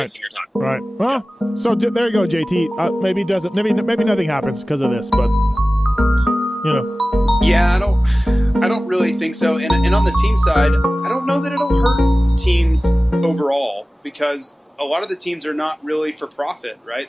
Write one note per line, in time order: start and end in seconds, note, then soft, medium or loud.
0.55 1.08 G#3 medium
0.55 1.08 B3 medium
0.55 1.09 A#4 loud
0.55 0.80 B5 medium
1.00 1.11 C#6 medium
1.28 1.39 D#6 medium
1.41 1.62 G#3 medium
1.41 1.62 B3 medium
1.41 1.62 A#4 medium
1.41 1.55 F6 medium
1.69 1.90 G#3 medium
1.69 1.90 B3 medium
1.69 1.91 A#4 loud
1.69 2.11 D#6 medium
2.14 2.33 G#3 medium
2.14 2.33 B3 medium
2.14 2.33 A#4 medium
2.43 2.54 B5 medium
2.55 2.76 G#3 medium
2.55 2.76 B3 medium
2.55 2.76 A#4 medium
2.71 2.82 A#5 medium
2.84 3.37 G#3 medium
2.84 3.37 B3 medium
2.84 3.37 A#4 loud
3.69 3.90 G#3 medium
3.69 3.91 B3 medium
3.69 3.91 A#4 medium
3.98 4.19 G#3 medium
3.98 4.19 B3 medium
3.98 4.19 A#4 loud
4.42 4.61 G#3 medium
4.42 4.62 B3 medium
4.42 4.62 A#4 medium
4.83 5.05 G#3 medium
4.83 5.05 B3 medium
4.83 5.05 A#4 medium
5.12 5.50 G#1 loud
5.12 5.65 G#3 medium
5.12 5.66 B3 medium
5.12 5.66 A#4 loud
5.12 5.38 B5 loud
5.57 5.92 G#1 medium
5.57 5.68 C#6 medium
5.86 5.97 D#6 medium
5.98 6.22 A#1 medium
5.98 6.19 G#3 medium
5.98 6.19 B3 medium
5.98 6.19 A#4 medium
5.98 6.12 F6 medium
6.26 6.48 G#3 medium
6.26 6.48 B3 medium
6.26 6.48 A#4 loud
6.26 6.69 D#6 medium
6.71 6.90 G#3 medium
6.71 6.90 B3 medium
6.71 6.90 A#4 medium
7.00 7.11 B5 medium
7.12 7.37 F#1 medium
7.12 7.33 G#3 medium
7.12 7.33 B3 medium
7.12 7.34 A#4 medium
7.28 7.39 A#5 medium
7.41 7.79 G#1 loud
7.41 7.94 G#3 medium
7.41 7.94 B3 medium
7.41 7.94 A#4 loud
7.86 8.20 A#1 medium
8.26 8.51 G#1 medium
8.26 8.47 G#3 medium
8.26 8.48 B3 medium
8.26 8.48 A#4 medium
8.55 8.76 G#3 medium
8.55 8.76 B3 medium
8.55 8.76 A#4 loud
9.00 9.19 G#3 medium
9.00 9.19 B3 medium
9.00 9.19 A#4 medium
9.41 9.62 G#3 medium
9.41 9.62 B3 medium
9.41 9.62 A#4 medium
9.70 10.07 A#1 loud
9.70 10.23 F3 loud
9.70 10.23 C#4 medium
9.70 10.23 A#4 loud
9.70 9.95 A#5 loud
10.14 10.49 A#1 medium
10.14 10.25 C#6 medium
10.43 10.54 D#6 medium
10.55 10.80 B1 loud
10.55 10.76 F3 medium
10.55 10.76 C#4 medium
10.55 10.77 A#4 medium
10.55 10.70 F6 medium
10.84 11.05 F3 medium
10.84 11.05 C#4 medium
10.84 11.05 A#4 loud
10.84 11.26 C#6 loud
11.28 11.47 F3 medium
11.28 11.47 C#4 medium
11.28 11.48 A#4 medium
11.57 11.68 B5 medium
11.69 11.94 G#1 medium
11.69 11.90 F3 medium
11.69 11.91 C#4 medium
11.69 11.91 A#4 medium
11.86 11.97 A#5 medium
11.98 12.36 A#1 loud
11.98 12.51 F3 loud
11.98 12.51 C#4 medium
11.98 12.51 A#4 loud
12.43 12.78 B1 medium
12.84 13.08 A#1 medium
12.84 13.05 F3 medium
12.84 13.05 C#4 medium
12.84 13.05 A#4 medium
13.12 13.33 F3 medium
13.12 13.33 C#4 medium
13.12 13.34 A#4 loud